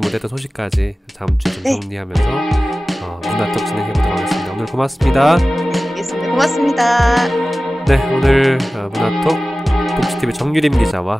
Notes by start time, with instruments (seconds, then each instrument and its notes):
0.03 snare, closed hi-hat
0.37 closed hi-hat
0.72 kick, closed hi-hat
1.09 closed hi-hat
1.28 kick
1.45 snare, closed hi-hat
1.82 closed hi-hat
2.14 string section F3 D#4 G4 G#4, kick, closed hi-hat
2.51 kick, closed hi-hat
2.73 closed hi-hat
2.89 snare, closed hi-hat
3.22 string section F3 D#4 G4 G#4, closed hi-hat
3.58 closed hi-hat
3.94 string section F3 D#4 G4 G#4, kick, closed hi-hat
4.17 closed hi-hat
4.31 snare, closed hi-hat
4.67 closed hi-hat
5.01 string section F3 C4 D#4 A#4, kick, closed hi-hat
5.37 kick, closed hi-hat
5.58 closed hi-hat
5.74 snare, closed hi-hat
6.08 string section F3 C4 D#4 A#4, closed hi-hat
6.44 closed hi-hat
6.81 closed hi-hat
6.99 string section F3 C4 D#4 A#4, kick, closed hi-hat
7.17 snare, closed hi-hat
7.53 closed hi-hat
7.85 string section F3 D#4 G4 G#4, kick, closed hi-hat
8.23 kick, closed hi-hat
8.44 closed hi-hat
8.60 snare, closed hi-hat
8.93 string section F3 D#4 G4 G#4, closed hi-hat
9.30 closed hi-hat
9.65 string section F3 D#4 G4 G#4, kick, closed hi-hat
9.89 closed hi-hat
10.03 snare, closed hi-hat
10.39 closed hi-hat
10.73 string section F3 C4 D#4 A#4, kick, closed hi-hat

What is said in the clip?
못했던 소식까지 다음 주에 좀 네. 정리하면서 어, 문화톡 진행해 보도록 하겠습니다. 오늘 고맙습니다. 네, 알겠습니다. 고맙습니다. 네, 오늘 어, 문화톡 복지TV 정유림 기자와